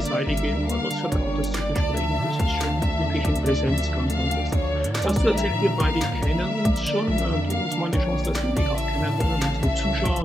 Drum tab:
HH |x--------x--------x-----x-----x--------x--x-----|x-----x-----------x-----x-----x-----------x--x--|x--------x--------x-----x-----x--------x--x-x-x-|x-----x-----------x-----x-----x-----------x--x--|
CP |------------------------------------------x-----|------------------------x-----------------------|------------------------------------------x-----|------------------------x-----------------------|
SD |------------------------------------------o-----|------------------------o-----------------------|------------------------------------------o-----|------------------------o-----------------------|
BD |------------------------------o-----------------|o-----------------o-----------o-----------o-----|------------------------------o-----------------|o-----------------o-----------o-----------o-----|

HH |x--------x--------x-----x-----x--------x--x-----|x-----x-----------x-----x-----x-----------x--x--|
CP |------------------------------------------x-----|------------------------x-----------------------|
SD |------------------------------------------o-----|------------------------o-----------------------|
BD |------------------------------o-----------------|o-----------------o-----------o-----------o-----|